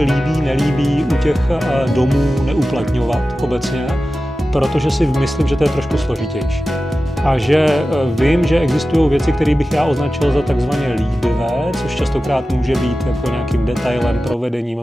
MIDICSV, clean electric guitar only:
0, 0, Header, 1, 2, 480
1, 0, Start_track
1, 0, Key_signature, 5, "major"
1, 0, Tempo, 506757
1, 80, Time_signature, 4, 2, 24, 8
1, 13580, End_track
2, 0, Start_track
2, 0, Title_t, "Clean electric guitar"
2, 0, Program_c, 0, 27
2, 94, Note_on_c, 0, 66, 84
2, 1488, Note_off_c, 0, 66, 0
2, 1784, Note_on_c, 0, 61, 77
2, 2017, Note_off_c, 0, 61, 0
2, 2021, Note_on_c, 0, 63, 76
2, 2969, Note_on_c, 0, 68, 83
2, 2998, Note_off_c, 0, 63, 0
2, 3206, Note_off_c, 0, 68, 0
2, 3210, Note_on_c, 0, 66, 79
2, 3450, Note_on_c, 0, 64, 84
2, 3451, Note_off_c, 0, 66, 0
2, 3915, Note_off_c, 0, 64, 0
2, 3926, Note_on_c, 0, 64, 77
2, 4169, Note_off_c, 0, 64, 0
2, 4173, Note_on_c, 0, 66, 73
2, 4387, Note_off_c, 0, 66, 0
2, 4391, Note_on_c, 0, 68, 88
2, 4869, Note_on_c, 0, 64, 65
2, 4889, Note_off_c, 0, 68, 0
2, 5320, Note_off_c, 0, 64, 0
2, 5602, Note_on_c, 0, 63, 74
2, 5666, Note_off_c, 0, 63, 0
2, 5860, Note_on_c, 0, 64, 84
2, 6798, Note_on_c, 0, 68, 85
2, 6837, Note_off_c, 0, 64, 0
2, 6863, Note_off_c, 0, 68, 0
2, 7033, Note_on_c, 0, 66, 82
2, 7282, Note_on_c, 0, 64, 75
2, 7283, Note_off_c, 0, 66, 0
2, 7758, Note_off_c, 0, 64, 0
2, 7762, Note_on_c, 0, 63, 80
2, 8003, Note_on_c, 0, 64, 72
2, 8007, Note_off_c, 0, 63, 0
2, 8236, Note_off_c, 0, 64, 0
2, 8240, Note_on_c, 0, 66, 73
2, 8718, Note_off_c, 0, 66, 0
2, 8722, Note_on_c, 0, 68, 69
2, 9166, Note_off_c, 0, 68, 0
2, 9450, Note_on_c, 0, 64, 72
2, 9672, Note_off_c, 0, 64, 0
2, 9676, Note_on_c, 0, 66, 81
2, 10640, Note_off_c, 0, 66, 0
2, 10644, Note_on_c, 0, 70, 91
2, 11124, Note_off_c, 0, 70, 0
2, 11127, Note_on_c, 0, 68, 81
2, 11598, Note_off_c, 0, 68, 0
2, 11602, Note_on_c, 0, 66, 87
2, 12086, Note_on_c, 0, 64, 68
2, 12093, Note_off_c, 0, 66, 0
2, 13002, Note_off_c, 0, 64, 0
2, 13282, Note_on_c, 0, 61, 73
2, 13503, Note_off_c, 0, 61, 0
2, 13507, Note_on_c, 0, 63, 85
2, 13580, Note_off_c, 0, 63, 0
2, 13580, End_track
0, 0, End_of_file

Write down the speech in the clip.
líbí, nelíbí u těch domů neuplatňovat hmm. obecně, protože si myslím, že to je trošku složitější. A že e, vím, že existují věci, které bych já označil za takzvaně líbivé, což častokrát může být jako nějakým detailem, provedením,